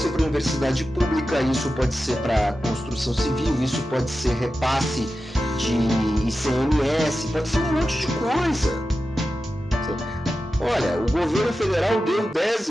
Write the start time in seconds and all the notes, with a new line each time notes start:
Already playing: C2 C3 A3 E4 G4 A#4
0.00 C5
0.19 C2, kick, closed hi-hat
0.46 A3 E4 C5, snare, closed hi-hat
0.73 C2, closed hi-hat
1.00 D2 D3 A3 F4 D5, kick, closed hi-hat
1.27 A3 F4 G4, closed hi-hat
1.43 D2
1.54 A3 F4 D5, snare, closed hi-hat
1.82 D2, kick, closed hi-hat
2.09 A3 F4 C#5, closed hi-hat
2.16 D5
2.37 C2, kick, closed hi-hat
2.63 A3 F4 D5, snare, closed hi-hat
2.90 C2, closed hi-hat
3.17 D2 D3 A3 F4 A4, kick, closed hi-hat
3.45 A3 F4 D5, kick, closed hi-hat
3.72 A3 F4 D5, snare, closed hi-hat
3.99 D2, closed hi-hat
4.27 A3 F4 D5, kick, closed hi-hat
4.54 D2, closed hi-hat
4.81 A3 F4 A4, snare, closed hi-hat
5.07 A#1, snare, closed hi-hat
5.35 C2 C3 A3 E4 C5, kick, closed hi-hat
5.62 A3 E4 A4, closed hi-hat
5.78 C2
5.89 A3 E4 C5, snare, closed hi-hat
6.16 C2, kick, closed hi-hat
6.43 A3 E4 C5, closed hi-hat
6.72 A1, kick, closed hi-hat
6.99 A3 D#4 C5, snare, closed hi-hat
7.06 E4
7.26 A#1, snare, closed hi-hat
7.53 C2 C3 A3 E4 D5, kick, closed hi-hat
7.81 A3 E4 C5, kick, closed hi-hat
8.08 A3 E4 C5, snare, closed hi-hat
8.36 C2, closed hi-hat
8.62 A3 E4 C5, kick, closed hi-hat
8.90 C2, kick, closed hi-hat
9.17 A3 E4 C5, snare, closed hi-hat
9.44 G1, closed hi-hat
9.71 F1 A3 F4 D5, kick, closed hi-hat
9.98 A3 F4 D5, closed hi-hat
10.14 F1
10.26 A3 F4 D5, snare, closed hi-hat
10.53 F1, kick, closed hi-hat
10.80 A3 F4 D5, closed hi-hat
11.08 E1, kick, closed hi-hat
11.34 A3 F4 C5, snare, closed hi-hat
11.62 G1, closed hi-hat
11.89 A3 F4 A4
12.17 A3 F4 D5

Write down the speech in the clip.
ser para a universidade pública, isso pode ser para construção civil, isso pode ser repasse de ICMS, pode ser um monte de coisa. Olha, o governo federal deu 10,